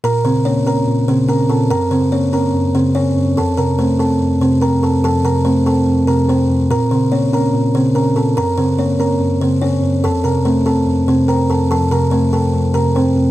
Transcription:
X:1
M:4/4
L:1/8
Q:1/4=144
K:Bbm
V:1 name="Kalimba"
[Bb] [Cc] [Dd] [Bb]2 [Cc] [Bb] [=A=a] | [Bb] [Cc] [Dd] [Bb]2 [Cc] [Dd] z | [=A=a] [Bb] [Cc] [Aa]2 [Cc] [Bb] [Aa] | [=A=a] [Bb] [Cc] [Aa]2 [Bb] [Cc] z |
[Bb] [Cc] [Dd] [Bb]2 [Cc] [Bb] [=A=a] | [Bb] [Cc] [Dd] [Bb]2 [Cc] [Dd] z | [=A=a] [Bb] [Cc] [Aa]2 [Cc] [Bb] [Aa] | [=A=a] [Bb] [Cc] [Aa]2 [Bb] [Cc] z |]
V:2 name="Tine electric piano" clef=bass
B,, D, B, D B,, D, D B,, | G,, D, B, D G,, D, D G,, | F,, C, =A, C F,, C, C F,, | F,, C, =A, C F,, C, C F,, |
B,, D, B, D B,, D, D B,, | G,, D, B, D G,, D, D G,, | F,, C, =A, C F,, C, C F,, | F,, C, =A, C F,, C, C F,, |]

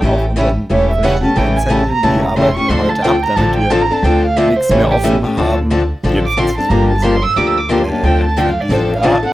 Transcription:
X:1
M:4/4
L:1/8
Q:"Swing" 1/4=180
K:Dm
V:1 name="Violin"
g2 z2 ^c e ^f a | g ^g a b a b c' ^c' | c' a g b a g (3a b a | g f e c ^c G z2 |
z4 z d' c' a | b a c' e' (3d' e' d' c' a | g a (3g f d c f a ^f |]
V:2 name="Steel-string acoustic guitar"
[^C,E,A,^CG] z [C,E,A,CG] z [C,E,A,CG] z [C,E,A,CG] [A,CG] | [^C,E,A,^CG] z [C,E,A,CG] z [C,E,A,CG] z [C,E,A,CG] [A,CG] | [D,F,CDA] z [D,F,CDA] z [D,F,CDA] z [D,F,CDA] [CDA] | [D,F,CDA] z [D,F,CDA] z [^C,E,A,^CG] z [C,E,A,CG] [A,CG] |
[D,F,CDA] z [D,F,CDA] z [D,F,CDA] z [D,F,CDA] [CDA] | [D,F,B,DG] z [D,F,B,DG] z [D,F,B,DG] z [D,F,B,DG] [B,DG] | [D,F,CDA] z [D,F,CDA] z [D,F,CDA] z [D,F,CDA] [CDA] |]
V:3 name="Steel-string acoustic guitar"
[E,G,^CEA] z [E,G,CEA] z [E,G,CEA] z [E,G,CEA] z | [E,G,^CEA] z [E,G,CEA] z [E,G,CEA] z [E,G,CEA] z | [D,F,CDA] z [D,F,CDA] z [D,F,CDA] z [D,F,CDA] z | [D,F,CDA] z [D,F,CDA] z [E,G,^CEA] z [E,G,CEA] z |
[D,F,CDA] z [D,F,CDA] z [D,F,CDA] z [D,F,CDA] z | [D,F,B,DG] z [D,F,B,DG] z [D,F,B,DG] z [D,F,B,DG] z | [D,F,CDA] z [D,F,CDA] z [D,F,CDA] z [D,F,CDA] z |]
V:4 name="Upright bass" clef=bass
A,,,4 E,,,4 | A,,,4 E,,,4 | D,,4 A,,,4 | D,,4 A,,,4 |
D,,4 A,,,4 | G,,,4 D,,4 | D,,4 A,,,4 |]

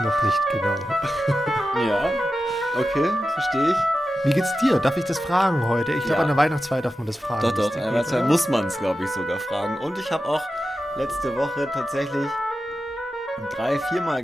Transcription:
X:1
M:3/4
L:1/16
Q:1/4=103
K:Bm
V:1 name="Oboe"
d3 c B2 e d c B A G | ^A B c B A2 B c d2 e f | e3 d c2 f e d c2 ^A | B8- B2 z2 |
d3 c B2 e d c B A2 | B3 c A2 B c d f e f | d3 c B2 e d c B A2 | ^A3 B A c B c d f e f |]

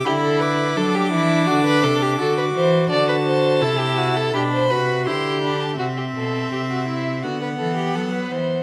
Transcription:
X:1
M:4/4
L:1/16
Q:1/4=83
K:C
V:1 name="Violin"
b2 d'12- d'2 | a8 b4 c'2 b a | e8 ^f8 |]
V:2 name="Violin"
G A B2 A G E2 ^F B A G A B c2 | d B c2 A G ^F A G c B2 G4 | ^F G A2 G F E2 F B A G A B c2 |]
V:3 name="Viola"
E4 D8 ^F4 | ^F4 E4 D2 F2 E2 D2 | C8 B,8 |]
V:4 name="Cello" clef=bass
D,4 ^F,2 E,2 D,2 C,2 D,2 E,2 | D,4 C,4 B,,2 C,2 D,4 | C,2 B,,2 C,4 D,2 E,2 ^F,2 E,2 |]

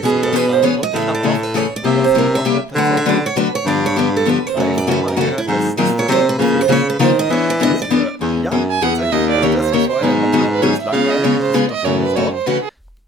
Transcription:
X:1
M:3/4
L:1/16
Q:"Swing" 1/4=198
K:E
V:1 name="Steel-string acoustic guitar"
G2 A2 B2 =c2 ^c2 d2 | [K:Emix] e2 d2 c2 B2 c2 d2 | e2 =c2 _B2 e4 z2 | f2 e2 d2 c2 B2 c2 |
d2 c2 B2 A2 B2 =c2 | c2 d2 B2 _B2 A2 E2 | z6 c2 ^B2 =B2 | ^A2 =c2 ^c2 B2 =c2 ^d2 |
c2 d2 ^d2 =d4- d z | [K:E] z12 | z12 | z12 |
z12 | z12 |]
V:2 name="Violin"
z12 | [K:Emix] z12 | z12 | z12 |
z12 | z12 | z12 | z12 |
z12 | [K:E] z6 g2 f2 e2 | d2 =d2 c2 =c2 ^c2 =c2 | B2 D2 F2 B2 c2 e2 |
^e2 d2 c2 =c2 B2 d2 | c2 B2 c2 =c2 B2 G2 |]
V:3 name="Steel-string acoustic guitar"
[E,B,CG]2 z2 [E,B,CG]2 z2 [E,B,CG]2 z2 | [K:Emix] [C,E,A,CG]2 z2 [C,E,A,CG]2 z2 [C,E,A,CG]2 z2 | [=C,=G,_B,E=G]2 z2 [C,G,B,EG]2 z2 [C,G,B,EG]2 z2 | [D,F,A,DFB]2 z2 [D,F,A,DFB]2 z2 [D,F,A,DFB]2 z2 |
[D,=F,B,D=G]2 z2 [D,F,B,DG]2 z2 [D,F,B,DG]2 z2 | [C,E,A,CF]2 z2 [C,E,A,CF]2 z2 [C,E,A,CF]2 z2 | [^D,F,^B,^DG]2 z2 [D,F,B,DG]2 z2 [D,F,B,DG]2 z2 | [C,^E,^A,^EG]2 z2 [C,E,A,EG]2 z2 [C,E,A,EG]2 z2 |
[E,B,DG]2 z2 [E,B,DG]2 z2 [E,B,DG]2 z2 | [K:E] [E,B,CG]2 z2 [E,B,CG]2 z2 [E,B,CG]2 z2 | [D,^A,C=G^A]2 z2 [D,A,CGA]2 z2 [D,A,CGA]2 z2 | [D,F,B,DG]2 z2 [D,F,B,DG]2 z2 [D,F,B,DG]2 z2 |
[C,G,B,^EG]2 z2 [C,G,B,EG]2 z2 [C,G,B,EG]2 z2 | [C,E,A,CF]2 z2 [C,E,A,CF]2 z2 [C,E,A,CF]2 z2 |]
V:4 name="Baritone saxophone" clef=bass
B,,12 | [K:Emix] A,,12 | =C,12 | D,8 z4 |
=G,,12 | F,,12 | G,,4 _B,,4 ^B,,4 | C,4 C,4 ^D,4 |
E,8 z4 | [K:E] E,,4 F,,4 E,,4 | D,,12 | G,,12 |
C,12 | F,,8 z4 |]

